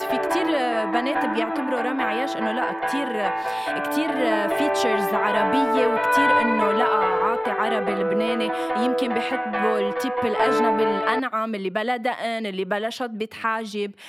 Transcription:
Already playing: horsehead fiddle G4
0.09 lute D3 A3
0.27 lute A2 E3, horsehead fiddle E4
0.68 lute A2 E3, horsehead fiddle E4
0.93 lute A2 E3
1.10 horsehead fiddle D4
1.15 lute A2 E3
1.32 horsehead fiddle E4
1.55 lute A2 E3, horsehead fiddle D4
1.77 lute A2 E3
1.98 lute A2 E3, horsehead fiddle E4
2.41 lute A2 E3
2.61 lute A2 E3
2.82 lute A2 E3
3.23 lute A2 E3
3.45 lute A2 E3
3.66 lute D3 A3, horsehead fiddle D4
4.07 lute D3 A3, horsehead fiddle E4
4.30 lute D3 A3
4.50 lute D3 A3, horsehead fiddle G4
4.92 lute D3 A3
5.14 lute D3 A3
5.25 horsehead fiddle B4
5.34 lute D3 A3, horsehead fiddle A4
5.75 lute D3 A3
5.96 lute D3 A3, horsehead fiddle B4
6.16 lute D3 A3
6.58 lute D3 A3, horsehead fiddle A4
6.80 lute D3 A3
7.01 lute E3 B3
7.36 horsehead fiddle A4
7.44 lute E3 B3, horsehead fiddle G4
7.65 lute E3 B3
7.86 lute E3 B3, horsehead fiddle E4
8.27 lute E3 B3
8.48 lute E3 B3
8.69 lute E3 B3
9.10 lute E3 B3
9.32 lute E3 B3
9.53 lute E3 B3
9.96 lute E3 B3
10.17 lute E3 B3
10.35 horsehead fiddle A4
10.39 lute D3 A3
10.77 lute D3 A3, horsehead fiddle A4
11.02 lute D3 A3

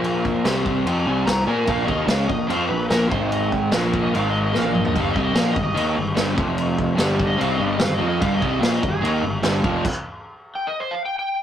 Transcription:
Already playing: picked electric bass A#1, overdriven electric guitar A#2 F3 A#3, transistor combo organ A#3 F4 A#4, electric slide guitar C5
0.04 crash
0.25 kick
0.44 picked electric bass C2, overdriven electric guitar C3 G3 C4, transistor combo organ C4 G4 C5, snare, crash
0.66 kick
0.86 picked electric bass F2, overdriven electric guitar F3 C4 F4, crash
1.06 picked electric bass C2, overdriven electric guitar C3 G3 C4, electric slide guitar G#5
1.26 picked electric bass C2, overdriven electric guitar C3 G3, electric slide guitar A#5, snare, crash
1.47 picked electric bass A#2, overdriven electric guitar A#3 F4 A#4, electric slide guitar G#5
1.65 picked electric bass A#1, overdriven electric guitar A#2 F3 A#3, transistor combo organ A#3 F4 A#4, electric slide guitar F5, kick, crash
1.85 picked electric bass D#2, overdriven electric guitar D#3 A#3 D#4, electric slide guitar D#5, kick
2.06 picked electric bass C#2, overdriven electric guitar C#3 G#3 C#4, electric slide guitar F5, snare, crash
2.28 picked electric bass A#1, overdriven electric guitar A#2 F3, electric slide guitar D#5, kick
2.47 picked electric bass F2, overdriven electric guitar F3 C4 F4, electric slide guitar C5, crash
2.68 picked electric bass A#1, overdriven electric guitar A#2 F3, electric slide guitar B4
2.89 picked electric bass A#1, overdriven electric guitar A#2 F3 A#3, electric slide guitar A#4, snare, crash
3.10 picked electric bass G#1, overdriven electric guitar G#2 D#3 G#3, transistor combo organ D#4 G#4, electric slide guitar C5, kick
3.15 transistor combo organ D#5
3.29 electric slide guitar D#5, crash
3.52 kick
3.71 picked electric bass A#1, overdriven electric guitar A#2 F3 A#3, transistor combo organ F4 A#4, snare, crash
3.76 transistor combo organ F5
3.94 kick
4.03 electric slide guitar D#5
4.13 picked electric bass G#1, overdriven electric guitar G#2 D#3 G#3, transistor combo organ D#4 G#4 D#5, electric slide guitar F5, crash
4.30 electric slide guitar D#5
4.43 electric slide guitar D#5
4.53 picked electric bass A#1, overdriven electric guitar A#2 F3 A#3, transistor combo organ F4 A#4, snare
4.58 transistor combo organ F5, electric slide guitar F5
4.64 high tom
4.73 electric slide guitar D#5, mid tom
4.85 electric slide guitar D#5, floor tom
4.93 picked electric bass G1, overdriven electric guitar G2 D3, transistor combo organ D#4 G#4 D#5, kick, crash
4.97 overdriven electric guitar G3, electric slide guitar F5
5.10 electric slide guitar D#5
5.14 picked electric bass C2, overdriven electric guitar C3 G3 C4, kick
5.24 electric slide guitar D#5
5.34 picked electric bass A#1, overdriven electric guitar A#2 F3 A#3, electric slide guitar F5, snare, crash
5.52 overdriven electric guitar G#2 D#3, electric slide guitar D#5
5.56 picked electric bass G1, kick
5.63 electric slide guitar D#5
5.75 picked electric bass D#2, overdriven electric guitar D#3 A#3 D#4, crash
5.95 picked electric bass G1, overdriven electric guitar G#2 D#3
6.15 picked electric bass G1, overdriven electric guitar G2 D3 G3, snare, crash
6.36 picked electric bass F1, overdriven electric guitar F2 C3 F3, transistor combo organ C4 F4 C5, kick
6.58 crash
6.79 kick
6.95 picked electric bass G1, overdriven electric guitar G2 D3 G3, snare, crash
7.01 transistor combo organ D4 G4 D5
7.20 kick
7.27 electric slide guitar D#5
7.38 picked electric bass C2, overdriven electric guitar C3 G3 C4, transistor combo organ D#4, electric slide guitar F5, crash
7.42 transistor combo organ G#4 D#5
7.53 electric slide guitar D#5
7.57 picked electric bass G1, overdriven electric guitar G2 D3 G3
7.68 electric slide guitar D#5
7.78 picked electric bass G1, overdriven electric guitar G#2 D#3, snare, crash
7.84 electric slide guitar F5
7.94 electric slide guitar D#5
7.98 picked electric bass F2, overdriven electric guitar F3 C4 F4
8.08 electric slide guitar D#5
8.20 picked electric bass G1, overdriven electric guitar G2 D3 G3, electric slide guitar F5, kick, crash
8.33 electric slide guitar D#5
8.40 picked electric bass C2, overdriven electric guitar C3 G3 C4, kick
8.48 electric slide guitar D#5
8.59 picked electric bass A#1, overdriven electric guitar A#2 F3 A#3, electric slide guitar F5
8.63 snare, crash
8.74 electric slide guitar D#5
8.82 picked electric bass G1, overdriven electric guitar G#2 D#3, kick
8.88 electric slide guitar G#4
9.01 picked electric bass D#2, overdriven electric guitar D#3 A#3 D#4, crash
9.23 picked electric bass G1, overdriven electric guitar G#2 D#3
9.43 picked electric bass G1, overdriven electric guitar G2 D3 G3, snare, crash
9.64 picked electric bass F1, overdriven electric guitar F2 C3 F3, kick
9.85 kick, crash
10.55 electric slide guitar G5
10.67 electric slide guitar D#5
10.80 electric slide guitar C5
10.91 electric slide guitar F5
11.05 electric slide guitar G5
11.19 electric slide guitar G5

